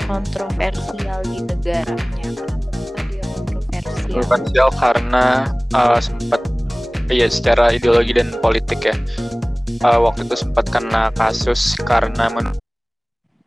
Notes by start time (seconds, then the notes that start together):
0.00 G#2, kick, clap, closed hi-hat, shaker
0.14 B3 F#4 G#4 A#4 D#5, closed hi-hat, shaker
0.25 G#1, open hi-hat, shaker
0.38 C#4 F#4 G#4 A#4 F5, closed hi-hat, shaker
0.50 F#2, kick, closed hi-hat, shaker
0.63 closed hi-hat, shaker
0.74 F#1 C#4 F#4 G#4 A#4 F5, open hi-hat, shaker
0.88 muted fingered electric bass stroke, closed hi-hat, shaker
0.99 F#2, kick, clap, closed hi-hat, shaker
1.13 closed hi-hat, shaker
1.24 A#2 C#4 F4 G#4 A#4 F5, open hi-hat, shaker
1.38 A#2, closed hi-hat, shaker
1.49 A#1 C#4 F4 G#4 A#4 F5, kick, closed hi-hat, shaker
1.62 closed hi-hat, shaker
1.74 A#2, open hi-hat, shaker
1.87 A#2 C#4 F4 G#4 A#4 F5, closed hi-hat, shaker
1.99 A#1, kick, clap, closed hi-hat, shaker
2.12 C#4 F4 G#4 A#4 F5, closed hi-hat, shaker
2.23 A#2, open hi-hat, shaker
2.37 C#4 F4 G4 A#4 D#5, closed hi-hat, shaker
2.48 D#2, kick, closed hi-hat, shaker
2.62 closed hi-hat, shaker
2.73 A#1 C#4 F4 G4 A#4 D#5, open hi-hat, shaker
2.87 closed hi-hat, shaker
2.98 D#2, kick, clap, closed hi-hat, shaker
3.12 closed hi-hat, shaker
3.22 A#1 C#4 F4 G4 A#4 D#5, open hi-hat, shaker
3.36 A#1, closed hi-hat, shaker
3.47 G#2 B3 F#4 G#4 A#4 D#5, kick, closed hi-hat, shaker
3.61 closed hi-hat, shaker
3.72 G#1, open hi-hat, shaker
3.85 G#1 B3 F#4 G#4 A#4 D#5, closed hi-hat, shaker
3.97 G#2, kick, clap, closed hi-hat, shaker
4.10 B3 F#4 G#4 A#4 D#5, closed hi-hat, shaker
4.22 G#1, open hi-hat, shaker
4.35 C#4 F#4 G#4 A#4 F5, closed hi-hat, shaker
4.47 F#2, kick, closed hi-hat, shaker
4.60 closed hi-hat, shaker
4.71 F#1 C#4 F#4 G#4 A#4 F5, open hi-hat, shaker
4.85 muted fingered electric bass stroke, closed hi-hat, shaker
4.96 F#2, kick, clap, closed hi-hat, shaker
5.10 closed hi-hat, shaker
5.21 A#2 C#4 F4 G#4 A#4 F5, open hi-hat, shaker
5.35 A#2, closed hi-hat, shaker
5.46 A#1 C#4 F4 G#4 A#4 F5, kick, closed hi-hat, shaker
5.60 closed hi-hat, shaker
5.71 A#2, open hi-hat, shaker
5.84 A#2 C#4 F4 G#4 A#4 F5, closed hi-hat, shaker
5.96 A#1, kick, clap, closed hi-hat, shaker
6.09 C#4 F4 G#4 A#4 F5, closed hi-hat, shaker
6.20 A#2, open hi-hat, shaker
6.33 C#4 F4 G4 A#4 D#5, closed hi-hat, shaker
6.45 D#2, kick, closed hi-hat, shaker
6.59 closed hi-hat, shaker
6.69 A#1 C#4 F4 G4 A#4 D#5, open hi-hat, shaker
6.83 muted fingered electric bass stroke, shaker
6.95 D#2, kick, clap, closed hi-hat, shaker
7.08 closed hi-hat, shaker
7.19 A#1 C#4 F4 G4 A#4 D#5, open hi-hat, shaker
7.33 A#1, closed hi-hat, shaker
7.44 G#2 B3 F#4 G#4 A#4 D#5, kick, closed hi-hat, shaker
7.58 closed hi-hat, shaker
7.69 G#1, open hi-hat, shaker
7.82 G#1 B3 F#4 G#4 A#4 D#5, closed hi-hat, shaker
7.94 G#2, kick, clap, closed hi-hat, shaker
8.07 B3 F#4 G#4 A#4 D#5, closed hi-hat, shaker
8.19 G#1, open hi-hat, shaker
8.32 C#4 F#4 G#4 A#4 F5, closed hi-hat, shaker
8.43 F#2, kick, closed hi-hat, shaker
8.57 closed hi-hat, shaker
8.68 F#1 C#4 F#4 G#4 A#4 F5, open hi-hat, shaker
8.82 muted fingered electric bass stroke, closed hi-hat, shaker
8.93 F#2, kick, clap, closed hi-hat, shaker
9.06 closed hi-hat, shaker
9.17 A#2 C#4 F4 G#4 A#4 F5, open hi-hat, shaker
9.31 A#2, closed hi-hat, shaker
9.42 A#1 C#4 F4 G#4 A#4 F5, kick, closed hi-hat, shaker
9.56 closed hi-hat, shaker
9.67 A#2, open hi-hat, shaker
9.80 A#2 C#4 F4 G#4 A#4 F5, closed hi-hat, shaker
9.92 A#1, kick, clap, closed hi-hat, shaker
10.05 C#4 F4 G#4 A#4 F5, closed hi-hat, shaker
10.17 A#2, open hi-hat, shaker
10.30 C#4 F4 G4 A#4 D#5, closed hi-hat, shaker
10.42 D#2, kick, closed hi-hat, shaker
10.55 closed hi-hat, shaker
10.66 A#1 C#4 F4 G4 A#4 D#5, open hi-hat, shaker
10.80 closed hi-hat, shaker
10.91 D#2, kick, clap, closed hi-hat, shaker
11.05 closed hi-hat, shaker
11.16 A#1 C#4 F4 G4 A#4 D#5, open hi-hat, shaker
11.29 A#1, closed hi-hat, shaker
11.41 G#2 B3 F#4 G#4 A#4 D#5, kick, closed hi-hat, shaker
11.54 closed hi-hat, shaker
11.66 G#1, open hi-hat, shaker
11.79 G#1 B3 F#4 G#4 A#4 D#5, closed hi-hat, shaker
11.90 G#2, kick, clap, closed hi-hat, shaker
12.03 B3 F#4 G#4 A#4 D#5, closed hi-hat, shaker
12.15 G#1, open hi-hat, shaker
12.28 C#4 F#4 G#4 A#4 F5, closed hi-hat, shaker
12.40 F#2, kick, closed hi-hat, shaker
12.53 closed hi-hat, shaker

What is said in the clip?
kontroversial di negaranya. Kenapa tuh Kak dia kontroversial? Kontroversial karena eh, sempat, ya secara ideologi dan politik ya, eh, waktu itu sempat kena kasus karena men-